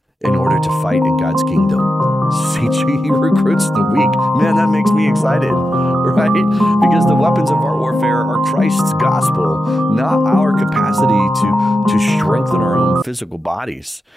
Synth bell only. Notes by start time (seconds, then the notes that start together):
0.25 C6
0.47 A#5
0.69 C6
1.02 A#5
1.35 C6
1.78 D#6
2.00 C6
2.22 D6
2.44 D#6
2.78 D6
3.10 C6
3.53 F6
3.75 D#6
3.97 A#5
4.19 C6
4.53 A#5
4.85 C6
5.29 D#6
5.50 C6
5.72 D6
5.94 D#6
6.28 D6
6.60 C6
6.82 G#5
7.26 C6
7.47 A#5
7.70 C6
8.03 A#5
8.35 C6
8.79 D#6
9.01 C6
9.23 D6
9.45 D#6
9.78 D6
10.10 C6
10.54 F6
10.76 D#6
10.98 A#5
11.20 C6
11.53 A#5
11.85 C6
12.29 D#6
12.51 C6
12.73 D6
12.95 D#6